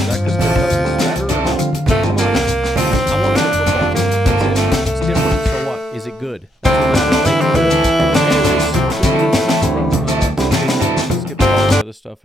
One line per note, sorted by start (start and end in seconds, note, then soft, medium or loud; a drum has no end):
0.00 0.35 G2 medium
0.00 0.22 D3 medium
0.10 1.55 F3 medium
0.10 muted clean electric guitar stroke soft
0.10 closed hi-hat medium
0.10 shekere medium
0.26 0.52 E3 medium
0.26 muted clean electric guitar stroke soft
0.26 shekere soft
0.38 0.54 A1 medium
0.38 0.59 D3 medium
0.38 0.56 F3 medium
0.38 0.58 G3 medium
0.38 0.59 C4 medium
0.38 0.55 C4 medium
0.38 0.55 E4 medium
0.38 0.59 F4 medium
0.38 0.55 A4 medium
0.38 open hi-hat medium
0.38 high conga medium
0.38 low conga medium
0.38 shekere medium
0.55 0.82 D3 medium
0.55 muted clean electric guitar stroke soft
0.55 kick medium
0.55 low conga medium
0.55 shekere soft
0.70 0.96 D2 medium
0.70 closed hi-hat medium
0.70 shekere medium
0.84 1.09 D3 medium
0.84 1.10 G3 medium
0.84 1.09 C4 medium
0.84 1.10 F4 medium
0.84 muted clean electric guitar stroke medium
0.84 shekere soft
0.99 1.25 E3 medium
0.99 1.16 F3 medium
0.99 1.15 C4 medium
0.99 1.15 A4 medium
0.99 snare medium
0.99 closed hi-hat medium
0.99 high conga medium
0.99 shekere medium
1.16 1.54 C2 medium
1.16 muted clean electric guitar stroke soft
1.16 closed hi-hat soft
1.16 shekere soft
1.28 1.55 D3 medium
1.28 1.48 C4 loud
1.28 1.48 E4 medium
1.28 1.48 A4 loud
1.28 1.57 D5 medium
1.28 closed hi-hat medium
1.28 shekere medium
1.44 1.69 D3 medium
1.44 1.69 G3 medium
1.44 1.69 C4 medium
1.44 1.69 F4 medium
1.44 snare soft
1.44 high conga medium
1.44 shekere soft
1.59 1.91 D3 medium
1.59 1.85 F3 medium
1.59 1.87 F5 medium
1.59 muted clean electric guitar stroke soft
1.59 closed hi-hat soft
1.59 shekere medium
1.73 muted clean electric guitar stroke soft
1.73 closed hi-hat soft
1.73 high conga medium
1.73 shekere soft
1.86 2.29 G1 medium
1.86 2.15 C3 medium
1.86 2.03 A3 medium
1.86 2.07 A#3 medium
1.86 2.07 C4 medium
1.86 2.08 F4 medium
1.86 2.08 A4 medium
1.86 kick medium
1.86 closed hi-hat medium
1.86 low conga medium
1.86 shekere medium
2.03 2.35 D3 medium
2.03 2.36 G3 medium
2.03 2.35 C4 medium
2.03 2.35 F4 medium
2.03 high conga medium
2.03 shekere soft
2.18 2.34 A#3 medium
2.18 2.74 A#3 loud
2.18 2.34 C4 medium
2.18 2.34 F4 medium
2.18 2.34 A4 medium
2.18 closed hi-hat soft
2.18 shekere medium
2.33 2.73 C2 medium
2.33 2.60 D3 medium
2.33 muted clean electric guitar stroke soft
2.33 snare medium
2.33 shekere soft
2.47 muted clean electric guitar stroke soft
2.47 closed hi-hat medium
2.47 shekere medium
2.63 muted clean electric guitar stroke soft
2.63 snare soft
2.63 shekere soft
2.76 2.92 D2 medium
2.76 2.97 D3 medium
2.76 2.97 G3 medium
2.76 2.93 A#3 medium
2.76 2.91 C4 medium
2.76 3.38 C4 loud
2.76 2.97 C4 medium
2.76 2.91 F4 medium
2.76 2.98 F4 medium
2.76 2.91 A4 medium
2.76 open hi-hat medium
2.76 high conga medium
2.76 low conga medium
2.76 shekere medium
2.92 3.20 D3 medium
2.92 muted clean electric guitar stroke soft
2.92 kick medium
2.92 snare soft
2.92 closed hi-hat soft
2.92 low conga medium
2.92 shekere soft
3.05 3.34 G1 medium
3.05 closed hi-hat medium
3.05 high conga medium
3.05 shekere medium
3.23 3.48 D3 medium
3.23 3.48 G3 medium
3.23 3.48 C4 medium
3.23 3.48 F4 medium
3.23 muted clean electric guitar stroke soft
3.23 shekere soft
3.35 3.63 E3 medium
3.35 3.53 A#3 medium
3.35 3.51 C4 medium
3.35 3.94 D4 loud
3.35 3.51 F4 medium
3.35 3.50 A4 medium
3.35 snare medium
3.35 closed hi-hat soft
3.35 high conga medium
3.35 shekere medium
3.52 3.92 F1 medium
3.52 muted clean electric guitar stroke soft
3.52 closed hi-hat soft
3.52 shekere soft
3.66 3.93 D3 medium
3.66 3.85 A#3 medium
3.66 3.86 C4 medium
3.66 3.86 F4 medium
3.66 3.86 A4 loud
3.66 closed hi-hat medium
3.66 shekere medium
3.81 4.07 D3 medium
3.81 4.07 G3 medium
3.81 4.07 C4 medium
3.81 4.07 F4 medium
3.81 high conga medium
3.81 shekere soft
3.94 4.28 G2 medium
3.94 4.23 F3 medium
3.94 4.58 A#3 medium
3.94 muted clean electric guitar stroke soft
3.94 snare soft
3.94 closed hi-hat medium
3.94 shekere medium
4.12 muted clean electric guitar stroke soft
4.12 closed hi-hat medium
4.12 shekere soft
4.25 4.67 G1 medium
4.25 4.52 C3 medium
4.25 4.45 A#3 medium
4.25 4.46 C4 medium
4.25 4.46 F4 medium
4.25 4.46 A4 medium
4.25 kick loud
4.25 closed hi-hat medium
4.25 low conga medium
4.25 shekere medium
4.41 4.73 D3 medium
4.41 4.73 G3 medium
4.41 4.73 C4 medium
4.41 4.73 F4 medium
4.41 high conga medium
4.41 shekere soft
4.56 4.85 A3 medium
4.56 4.72 A#3 medium
4.56 4.71 C4 medium
4.56 4.71 F4 medium
4.56 4.70 A4 medium
4.56 snare soft
4.56 closed hi-hat medium
4.56 shekere medium
4.72 5.11 C2 medium
4.72 4.98 D3 medium
4.72 muted clean electric guitar stroke soft
4.72 kick medium
4.72 snare medium
4.72 closed hi-hat medium
4.72 high conga medium
4.72 shekere soft
4.85 6.31 A3 medium
4.85 muted clean electric guitar stroke soft
4.85 closed hi-hat medium
4.85 shekere medium
5.01 5.28 E3 medium
5.01 muted clean electric guitar stroke soft
5.01 shekere soft
5.15 5.30 D2 medium
5.15 5.35 D3 medium
5.15 5.35 G3 medium
5.15 5.31 C4 medium
5.15 5.35 C4 medium
5.15 5.30 F4 medium
5.15 5.35 F4 medium
5.15 5.30 A4 medium
5.15 open hi-hat medium
5.15 high conga medium
5.15 low conga medium
5.15 shekere medium
5.31 5.58 D3 medium
5.31 muted clean electric guitar stroke soft
5.31 kick medium
5.31 shekere soft
5.46 kick medium
5.46 crash medium
6.64 7.18 D2 loud
6.64 6.95 C3 medium
6.64 6.97 C3 loud
6.64 6.91 C3 loud
6.64 6.90 D3 medium
6.64 6.83 F3 medium
6.64 6.90 G3 medium
6.64 6.97 C4 loud
6.64 6.84 C4 medium
6.64 6.90 C4 medium
6.64 6.84 E4 medium
6.64 6.90 E4 medium
6.64 6.84 A4 medium
6.64 kick medium
6.64 closed hi-hat medium
6.64 shekere medium
6.81 closed hi-hat soft
6.93 7.26 D3 medium
6.93 7.27 D3 medium
6.93 7.27 D4 loud
6.93 muted clean electric guitar stroke soft
6.93 snare medium
6.93 closed hi-hat medium
6.93 high conga medium
6.93 shekere medium
7.10 7.37 D3 medium
7.10 7.25 C4 soft
7.10 7.25 E4 medium
7.10 7.25 A4 medium
7.10 snare medium
7.10 high conga medium
7.10 shekere soft
7.24 7.55 D3 medium
7.24 7.51 D3 loud
7.24 7.42 E3 medium
7.24 7.43 E3 medium
7.24 7.55 G3 medium
7.24 7.56 C4 medium
7.24 7.56 E4 medium
7.24 7.42 E4 loud
7.24 muted clean electric guitar stroke soft
7.24 snare soft
7.24 closed hi-hat medium
7.24 shekere medium
7.40 7.54 C3 medium
7.40 7.55 C3 medium
7.40 7.67 E3 medium
7.40 7.58 C4 loud
7.40 muted clean electric guitar stroke soft
7.40 closed hi-hat soft
7.53 7.80 D2 loud
7.53 8.11 E3 medium
7.53 8.13 E3 loud
7.53 8.14 E4 loud
7.53 muted clean electric guitar stroke soft
7.53 closed hi-hat soft
7.53 high conga medium
7.53 low conga medium
7.53 shekere soft
7.70 7.96 D3 medium
7.70 7.87 C4 medium
7.70 7.87 E4 medium
7.70 7.87 A4 medium
7.70 closed hi-hat soft
7.70 shekere medium
7.84 kick medium
7.84 closed hi-hat medium
7.84 shekere medium
8.00 8.13 D2 loud
8.00 8.12 D3 medium
8.00 8.12 G3 medium
8.00 8.12 C4 medium
8.00 8.12 E4 medium
8.00 muted clean electric guitar stroke soft
8.00 high conga medium
8.12 8.68 D3 medium
8.12 8.69 D3 medium
8.12 8.28 D3 medium
8.12 8.40 E3 medium
8.12 8.29 F3 medium
8.12 8.29 C4 medium
8.12 8.70 D4 loud
8.12 8.29 A4 medium
8.12 muted clean electric guitar stroke medium
8.12 snare medium
8.12 closed hi-hat medium
8.12 shekere medium
8.30 8.43 D2 medium
8.30 8.61 D3 medium
8.30 8.61 G3 medium
8.30 8.61 C4 medium
8.30 8.61 E4 medium
8.30 muted clean electric guitar stroke soft
8.30 snare medium
8.30 closed hi-hat soft
8.30 shekere soft
8.44 8.71 D2 loud
8.44 8.70 D3 medium
8.44 8.62 F3 medium
8.44 8.63 C4 medium
8.44 8.63 E4 loud
8.44 8.63 A4 loud
8.44 snare soft
8.44 closed hi-hat medium
8.44 shekere medium
8.59 snare soft
8.59 closed hi-hat soft
8.59 high conga medium
8.59 shekere medium
8.72 8.88 C2 medium
8.72 8.90 C3 medium
8.72 8.92 C3 medium
8.72 9.00 F3 medium
8.72 8.93 C4 medium
8.72 muted clean electric guitar stroke soft
8.72 closed hi-hat medium
8.72 high conga medium
8.72 low conga medium
8.72 shekere soft
8.89 10.08 A2 medium
8.89 10.09 A2 medium
8.89 10.09 A3 medium
8.89 muted clean electric guitar stroke soft
8.89 snare soft
8.89 closed hi-hat soft
9.03 9.29 C3 medium
9.03 9.29 D3 medium
9.03 9.28 D3 medium
9.03 9.22 F3 medium
9.03 9.28 G3 medium
9.03 9.22 C4 medium
9.03 9.29 C4 medium
9.03 9.22 E4 medium
9.03 9.29 E4 medium
9.03 9.22 A4 medium
9.03 kick loud
9.03 closed hi-hat medium
9.03 shekere medium
9.19 closed hi-hat soft
9.33 muted clean electric guitar stroke soft
9.33 snare medium
9.33 closed hi-hat medium
9.33 high conga medium
9.33 shekere loud
9.48 9.74 E3 medium
9.48 9.60 C4 soft
9.48 9.61 E4 medium
9.48 9.61 A4 medium
9.48 snare medium
9.48 closed hi-hat soft
9.48 shekere soft
9.61 9.89 D2 medium
9.61 9.93 D3 loud
9.61 9.93 G3 medium
9.61 9.93 C4 medium
9.61 9.93 E4 medium
9.61 muted clean electric guitar stroke soft
9.61 closed hi-hat medium
9.61 shekere medium
9.78 10.04 E3 medium
9.78 muted clean electric guitar stroke medium
9.91 10.33 D2 loud
9.91 muted clean electric guitar stroke soft
9.91 closed hi-hat medium
9.91 high conga medium
9.91 low conga medium
9.91 shekere soft
10.08 10.34 D3 medium
10.08 10.25 F3 medium
10.08 10.25 C4 medium
10.08 10.25 E4 medium
10.08 10.25 A4 medium
10.08 closed hi-hat soft
10.08 shekere medium
10.21 kick medium
10.21 closed hi-hat medium
10.21 shekere medium
10.37 10.50 C2 medium
10.37 10.49 D3 loud
10.37 10.49 G3 medium
10.37 10.49 C4 medium
10.37 10.49 E4 medium
10.37 muted clean electric guitar stroke soft
10.37 snare soft
10.37 closed hi-hat soft
10.37 high conga medium
10.51 10.78 C3 loud
10.51 10.77 E3 medium
10.51 10.67 F3 medium
10.51 10.65 C4 medium
10.51 10.65 E4 medium
10.51 10.65 A4 medium
10.51 snare medium
10.51 closed hi-hat medium
10.51 shekere medium
10.66 10.98 D3 medium
10.66 10.98 G3 medium
10.66 10.98 C4 medium
10.66 10.98 E4 medium
10.66 muted clean electric guitar stroke medium
10.66 snare medium
10.66 closed hi-hat soft
10.66 shekere soft
10.80 11.07 D3 medium
10.80 10.99 C4 loud
10.80 11.00 E4 loud
10.80 10.99 A4 loud
10.80 muted clean electric guitar stroke loud
10.80 closed hi-hat medium
10.80 shekere medium
10.97 snare soft
10.97 high conga medium
10.97 shekere medium
11.10 11.36 F3 medium
11.10 muted clean electric guitar stroke soft
11.10 closed hi-hat medium
11.10 high conga medium
11.10 low conga medium
11.10 shekere soft
11.25 muted clean electric guitar stroke soft
11.25 closed hi-hat soft
11.39 11.81 G1 loud
11.39 11.66 C3 loud
11.39 11.68 C3 medium
11.39 11.69 C3 medium
11.39 11.65 D3 medium
11.39 11.65 G3 medium
11.39 11.58 A#3 medium
11.39 11.58 C4 medium
11.39 11.65 C4 medium
11.39 11.69 C4 loud
11.39 11.59 F4 medium
11.39 11.65 F4 medium
11.39 11.59 A4 medium
11.39 kick medium
11.39 closed hi-hat medium
11.39 shekere medium
11.56 snare soft
11.56 closed hi-hat soft
11.69 11.81 D3 medium
11.69 11.81 D4 loud
11.69 muted clean electric guitar stroke soft
11.69 snare medium
11.69 closed hi-hat medium
11.69 high conga medium
11.69 shekere loud